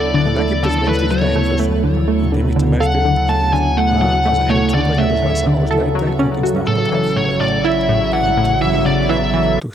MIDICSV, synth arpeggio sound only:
0, 0, Header, 1, 2, 480
1, 0, Start_track
1, 0, Tempo, 483871
1, 864, Time_signature, 4, 2, 24, 8
1, 9529, End_track
2, 0, Start_track
2, 0, Title_t, "Synth arpeggio sound"
2, 0, Program_c, 0, 84
2, 0, Note_on_c, 0, 69, 104
2, 130, Note_off_c, 0, 69, 0
2, 141, Note_on_c, 0, 50, 103
2, 250, Note_off_c, 0, 50, 0
2, 383, Note_on_c, 0, 57, 74
2, 562, Note_off_c, 0, 57, 0
2, 622, Note_on_c, 0, 50, 100
2, 801, Note_off_c, 0, 50, 0
2, 862, Note_on_c, 0, 57, 85
2, 1091, Note_off_c, 0, 57, 0
2, 1104, Note_on_c, 0, 54, 74
2, 1282, Note_off_c, 0, 54, 0
2, 1344, Note_on_c, 0, 57, 99
2, 1451, Note_off_c, 0, 57, 0
2, 1583, Note_on_c, 0, 57, 102
2, 1811, Note_off_c, 0, 57, 0
2, 1823, Note_on_c, 0, 50, 84
2, 2001, Note_off_c, 0, 50, 0
2, 2062, Note_on_c, 0, 57, 79
2, 2241, Note_off_c, 0, 57, 0
2, 2302, Note_on_c, 0, 50, 75
2, 2410, Note_off_c, 0, 50, 0
2, 2540, Note_on_c, 0, 50, 100
2, 2720, Note_off_c, 0, 50, 0
2, 2782, Note_on_c, 0, 69, 99
2, 3011, Note_off_c, 0, 69, 0
2, 3019, Note_on_c, 0, 50, 100
2, 3128, Note_off_c, 0, 50, 0
2, 3261, Note_on_c, 0, 57, 78
2, 3440, Note_off_c, 0, 57, 0
2, 3501, Note_on_c, 0, 50, 97
2, 3681, Note_off_c, 0, 50, 0
2, 3742, Note_on_c, 0, 57, 80
2, 3971, Note_off_c, 0, 57, 0
2, 3982, Note_on_c, 0, 54, 78
2, 4161, Note_off_c, 0, 54, 0
2, 4220, Note_on_c, 0, 57, 100
2, 4329, Note_off_c, 0, 57, 0
2, 4460, Note_on_c, 0, 57, 101
2, 4690, Note_off_c, 0, 57, 0
2, 4699, Note_on_c, 0, 50, 85
2, 4880, Note_off_c, 0, 50, 0
2, 4941, Note_on_c, 0, 57, 76
2, 5121, Note_off_c, 0, 57, 0
2, 5180, Note_on_c, 0, 50, 77
2, 5289, Note_off_c, 0, 50, 0
2, 5423, Note_on_c, 0, 50, 98
2, 5602, Note_off_c, 0, 50, 0
2, 5660, Note_on_c, 0, 69, 105
2, 5890, Note_off_c, 0, 69, 0
2, 5903, Note_on_c, 0, 54, 102
2, 6082, Note_off_c, 0, 54, 0
2, 6142, Note_on_c, 0, 61, 100
2, 6250, Note_off_c, 0, 61, 0
2, 6382, Note_on_c, 0, 66, 75
2, 6611, Note_off_c, 0, 66, 0
2, 6624, Note_on_c, 0, 45, 79
2, 6802, Note_off_c, 0, 45, 0
2, 6862, Note_on_c, 0, 52, 76
2, 7041, Note_off_c, 0, 52, 0
2, 7103, Note_on_c, 0, 45, 75
2, 7210, Note_off_c, 0, 45, 0
2, 7343, Note_on_c, 0, 45, 102
2, 7522, Note_off_c, 0, 45, 0
2, 7584, Note_on_c, 0, 64, 102
2, 7812, Note_off_c, 0, 64, 0
2, 7825, Note_on_c, 0, 45, 105
2, 7931, Note_off_c, 0, 45, 0
2, 8064, Note_on_c, 0, 52, 79
2, 8242, Note_off_c, 0, 52, 0
2, 8302, Note_on_c, 0, 45, 99
2, 8481, Note_off_c, 0, 45, 0
2, 8542, Note_on_c, 0, 52, 80
2, 8771, Note_off_c, 0, 52, 0
2, 8784, Note_on_c, 0, 49, 75
2, 8962, Note_off_c, 0, 49, 0
2, 9019, Note_on_c, 0, 52, 101
2, 9128, Note_off_c, 0, 52, 0
2, 9262, Note_on_c, 0, 52, 99
2, 9491, Note_off_c, 0, 52, 0
2, 9529, End_track
0, 0, End_of_file